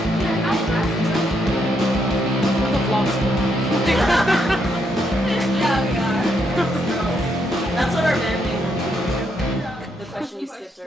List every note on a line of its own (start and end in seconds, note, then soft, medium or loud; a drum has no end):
0.00 0.19 A2 medium
0.00 0.22 E3 medium
0.00 0.21 A3 medium
0.00 0.20 A3 medium
0.04 0.15 A1 medium
0.04 0.19 A2 medium
0.04 0.20 E3 medium
0.04 kick medium
0.20 0.32 A1 loud
0.20 0.35 A2 medium
0.20 0.36 E3 loud
0.20 0.34 A3 loud
0.20 kick loud
0.20 crash medium
0.34 0.46 A1 loud
0.34 0.51 A2 medium
0.34 0.52 E3 loud
0.34 0.52 A3 loud
0.52 0.63 A1 loud
0.52 0.68 A2 medium
0.52 0.68 E3 loud
0.52 0.67 A3 loud
0.52 snare loud
0.52 crash medium
0.68 0.79 A1 medium
0.68 0.83 A2 medium
0.68 0.84 E3 loud
0.68 0.84 A3 loud
0.68 kick medium
0.83 0.95 A1 loud
0.83 0.99 A2 medium
0.83 0.99 E3 loud
0.83 0.98 A3 medium
0.83 kick loud
0.83 crash medium
0.99 1.10 A1 loud
0.99 1.14 A2 medium
0.99 1.15 E3 medium
0.99 1.15 A3 medium
1.14 1.26 A1 medium
1.14 1.30 A2 medium
1.14 1.30 E3 medium
1.14 1.29 A3 loud
1.14 snare loud
1.14 crash medium
1.30 1.42 A1 medium
1.30 1.46 A2 medium
1.30 1.46 E3 loud
1.30 1.46 A3 loud
1.30 kick medium
1.46 1.58 C2 loud
1.46 1.64 C3 loud
1.46 1.64 G3 loud
1.46 1.63 C4 loud
1.46 1.63 E4 loud
1.46 1.62 G4 loud
1.46 kick loud
1.46 crash medium
1.62 1.74 C2 loud
1.62 1.77 C3 medium
1.62 1.78 G3 medium
1.62 1.78 C4 medium
1.62 1.79 E4 medium
1.62 1.79 G4 medium
1.77 1.89 C2 loud
1.77 1.95 C3 medium
1.77 1.95 G3 medium
1.77 1.95 C4 medium
1.77 1.94 E4 medium
1.77 1.93 G4 medium
1.77 snare loud
1.77 crash medium
1.93 2.06 C2 loud
1.93 2.08 C3 medium
1.93 2.09 G3 medium
1.93 2.10 C4 medium
1.93 2.10 E4 medium
1.93 2.11 G4 medium
1.93 kick medium
2.10 2.22 C2 medium
2.10 2.27 C3 medium
2.10 2.26 G3 medium
2.10 2.26 C4 loud
2.10 2.25 E4 loud
2.10 2.24 G4 loud
2.10 kick loud
2.10 crash medium
2.26 2.37 C2 medium
2.26 2.40 C3 medium
2.26 2.41 G3 loud
2.26 2.42 C4 loud
2.26 2.42 E4 loud
2.26 2.42 G4 loud
2.41 2.53 C2 medium
2.41 2.58 C3 medium
2.41 2.58 G3 medium
2.41 2.57 C4 medium
2.41 2.57 E4 loud
2.41 2.56 G4 medium
2.41 snare loud
2.41 crash medium
2.57 2.69 C2 medium
2.57 2.71 C3 medium
2.57 2.72 G3 medium
2.57 2.72 C4 medium
2.57 2.73 E4 medium
2.57 2.73 G4 loud
2.57 kick medium
2.72 2.85 C2 loud
2.72 2.89 C3 loud
2.72 2.89 G3 loud
2.72 2.88 C4 loud
2.72 2.88 E4 loud
2.72 2.87 G4 loud
2.72 kick loud
2.72 crash medium
2.77 3.51 C4 loud
2.88 3.01 C2 loud
2.88 3.03 C3 medium
2.88 3.04 G3 medium
2.88 3.04 C4 medium
2.88 3.05 E4 medium
2.88 3.05 G4 loud
3.05 3.17 C2 loud
3.05 3.20 C3 medium
3.05 3.20 G3 medium
3.05 3.19 C4 medium
3.05 3.19 E4 loud
3.05 3.18 G4 loud
3.05 snare loud
3.05 crash medium
3.19 3.32 C2 loud
3.19 3.34 C3 medium
3.19 3.35 G3 medium
3.19 3.36 C4 medium
3.19 3.36 E4 medium
3.19 3.37 G4 medium
3.19 kick medium
3.36 3.48 C2 loud
3.36 3.53 C3 loud
3.36 3.52 G3 medium
3.36 3.51 C4 medium
3.36 3.51 E4 medium
3.36 3.50 G4 loud
3.36 kick loud
3.36 crash medium
3.51 3.64 C2 loud
3.51 3.65 C3 medium
3.51 3.66 G3 loud
3.51 3.66 C4 loud
3.51 3.67 E4 loud
3.51 3.67 G4 loud
3.67 3.80 C2 medium
3.67 3.84 C3 medium
3.67 3.83 G3 medium
3.67 3.83 C4 loud
3.67 3.82 E4 loud
3.67 3.81 G4 medium
3.71 4.01 C4 loud
3.71 snare medium
3.82 3.96 A1 medium
3.82 3.98 C3 medium
3.82 3.98 G3 medium
3.82 3.99 C4 medium
3.82 3.99 E4 medium
3.82 3.98 G4 loud
3.82 floor tom medium
3.98 4.12 A#1 loud
3.98 4.29 A#2 loud
3.98 4.30 D3 loud
3.98 4.30 F3 medium
3.98 4.31 A#3 loud
3.98 4.31 F4 loud
3.98 kick loud
3.98 crash loud
4.17 4.27 A#1 medium
4.30 4.43 A#1 medium
4.30 4.47 A#2 medium
4.30 4.47 D3 medium
4.30 4.47 F3 medium
4.30 4.46 A#3 medium
4.30 4.45 F4 medium
4.30 snare loud
4.30 open hi-hat soft
4.46 4.59 A#1 medium
4.46 4.61 A#2 medium
4.46 4.61 D3 medium
4.46 4.62 F3 medium
4.46 4.63 A#3 medium
4.46 4.63 F4 medium
4.46 kick medium
4.62 4.75 A#1 medium
4.62 4.93 A#2 medium
4.62 4.93 D3 medium
4.62 4.94 F3 medium
4.62 4.95 A#3 medium
4.62 4.95 F4 loud
4.62 kick medium
4.62 open hi-hat medium
4.80 4.90 A#1 medium
4.94 5.06 F1 medium
4.94 5.09 A#2 medium
4.94 5.10 D3 medium
4.94 5.10 F3 medium
4.94 5.10 A#3 medium
4.94 5.11 F4 medium
4.94 snare loud
4.94 open hi-hat medium
5.11 5.22 C2 medium
5.11 5.27 C3 medium
5.11 5.27 G3 medium
5.11 5.27 C4 medium
5.11 5.26 E4 medium
5.11 kick loud
5.27 5.38 C2 medium
5.27 5.58 C3 medium
5.27 5.58 G3 medium
5.27 5.58 C4 loud
5.27 5.56 E4 loud
5.27 open hi-hat medium
5.44 5.54 C2 medium
5.58 5.79 C2 medium
5.58 5.73 C3 medium
5.58 5.73 G3 medium
5.58 5.75 C4 medium
5.58 5.75 E4 medium
5.58 snare medium
5.58 open hi-hat medium
5.74 5.90 C3 medium
5.74 5.90 G3 medium
5.74 5.90 C4 medium
5.74 5.88 E4 medium
5.74 kick medium
5.89 6.01 F2 medium
5.89 6.22 C3 medium
5.89 6.22 G3 medium
5.89 6.22 C4 medium
5.89 6.20 E4 loud
5.89 kick medium
5.89 open hi-hat medium
6.07 6.17 G2 medium
6.22 6.33 C2 medium
6.22 6.37 C3 medium
6.22 6.37 G3 medium
6.22 6.38 C4 medium
6.22 6.37 E4 medium
6.22 snare loud
6.22 open hi-hat medium
6.37 6.49 F1 medium
6.37 6.55 F2 medium
6.37 6.54 C3 loud
6.37 6.55 F3 medium
6.37 6.54 A3 medium
6.37 6.54 C4 medium
6.37 6.52 F4 medium
6.37 kick medium
6.53 6.65 F1 loud
6.53 6.85 F2 medium
6.53 6.84 C3 medium
6.53 6.86 F3 medium
6.53 6.85 A3 medium
6.53 6.84 C4 loud
6.53 6.83 F4 medium
6.53 open hi-hat medium
6.70 6.80 F1 medium
6.84 6.97 F1 medium
6.84 7.01 F2 medium
6.84 7.00 C3 medium
6.84 7.01 F3 medium
6.84 7.01 A3 medium
6.84 7.01 C4 medium
6.84 7.03 F4 medium
6.84 snare medium
6.84 open hi-hat soft
7.01 7.13 F1 medium
7.01 7.16 F2 medium
7.01 7.16 C3 medium
7.01 7.17 F3 medium
7.01 7.17 A3 medium
7.01 7.17 C4 medium
7.01 7.16 F4 medium
7.01 kick medium
7.17 7.29 F1 medium
7.17 7.48 F2 medium
7.17 7.48 C3 medium
7.17 7.49 F3 medium
7.17 7.49 A3 medium
7.17 7.49 C4 medium
7.17 7.48 F4 medium
7.17 kick medium
7.17 open hi-hat medium
7.34 7.44 F1 medium
7.49 7.61 C2 medium
7.49 7.64 F2 medium
7.49 7.64 C3 medium
7.49 7.63 F3 medium
7.49 7.65 A3 medium
7.49 7.66 C4 medium
7.49 7.65 F4 medium
7.49 snare loud
7.49 open hi-hat medium
7.65 7.77 F1 medium
7.65 7.81 F2 medium
7.65 7.80 C3 medium
7.65 7.81 F3 medium
7.65 7.81 A3 medium
7.65 7.81 C4 medium
7.65 7.79 F4 medium
7.65 kick medium
7.81 7.92 F1 medium
7.81 8.12 F2 medium
7.81 8.12 C3 medium
7.81 8.13 F3 medium
7.81 8.12 A3 medium
7.81 8.11 C4 loud
7.81 8.11 F4 medium
7.81 kick medium
7.81 open hi-hat soft
7.96 8.07 F1 medium
8.12 8.34 F1 medium
8.12 8.27 F2 medium
8.12 8.28 C3 medium
8.12 8.25 F3 medium
8.12 8.27 A3 medium
8.12 8.27 C4 medium
8.12 8.28 F4 medium
8.12 snare medium
8.12 open hi-hat soft
8.27 8.43 F2 medium
8.27 8.43 C3 medium
8.27 8.43 F3 medium
8.27 8.42 A3 medium
8.27 8.42 C4 medium
8.27 8.41 F4 medium
8.27 kick medium
8.42 8.55 A#1 medium
8.42 8.74 F2 medium
8.42 8.74 C3 medium
8.42 8.75 F3 medium
8.42 8.75 A3 medium
8.42 8.74 C4 medium
8.42 8.74 F4 medium
8.42 kick medium
8.42 open hi-hat soft
8.60 8.71 C2 medium
8.75 8.87 F1 medium
8.75 8.89 F2 medium
8.75 8.90 C3 medium
8.75 8.90 F3 medium
8.75 8.91 A3 medium
8.75 8.92 C4 medium
8.75 8.92 F4 medium
8.75 snare medium
8.91 9.03 B1 medium
8.91 9.06 F2 medium
8.91 9.03 C3 medium
8.91 9.07 F3 medium
8.91 9.07 A3 medium
8.91 9.07 C4 medium
8.91 9.08 F4 medium
8.91 snare medium
9.07 9.17 C2 medium
9.07 9.17 C3 medium
9.07 9.17 G3 medium
9.07 9.18 C4 loud
9.07 9.18 E4 medium
9.07 kick medium
9.07 snare medium
9.39 9.55 C2 loud
9.39 9.52 C3 medium
9.39 9.53 G3 medium
9.39 9.53 C4 medium
9.39 9.53 E4 medium
9.39 kick medium
9.39 crash medium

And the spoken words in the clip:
Yeah, I I know, as a title of like being friends, like We're the vlog squad. yeah, we are. Girls, girls. That's what our band name would be. yep. Yeah. The question you skipped Question.